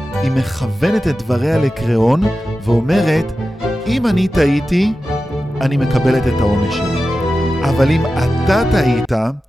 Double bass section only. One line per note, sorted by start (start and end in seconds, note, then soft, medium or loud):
0.11 0.19 G1 soft
0.35 0.43 G1 soft
0.59 0.67 G1 soft
0.82 0.90 G1 soft
1.05 1.13 G1 soft
1.29 1.37 G1 soft
1.53 1.61 A1 soft
1.76 1.84 A1 soft
1.98 2.06 A1 soft
2.22 2.30 A1 medium
2.45 2.53 A1 soft
2.69 2.77 A1 soft
2.92 3.00 A1 medium
3.16 3.24 A1 soft
3.39 3.47 A1 soft
3.63 3.71 A1 medium
3.87 3.95 A1 soft
4.10 4.18 A1 soft
4.35 4.43 D2 medium
4.59 4.67 D2 soft
4.82 4.90 D2 soft
5.07 5.15 D2 soft
5.30 5.38 D2 soft
5.55 5.63 D2 soft
5.80 6.21 E1 medium
6.27 6.68 E1 medium
6.74 7.15 E1 medium
7.20 7.61 E1 medium
7.66 8.07 E1 medium
8.13 8.55 E1 medium
8.61 9.02 B1 medium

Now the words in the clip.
היא מכוונת את דבריה לקריאון, ואומרת, אם אני טעיתי, אני מקבלת את העונש שלי. אבל אם אתה טעית,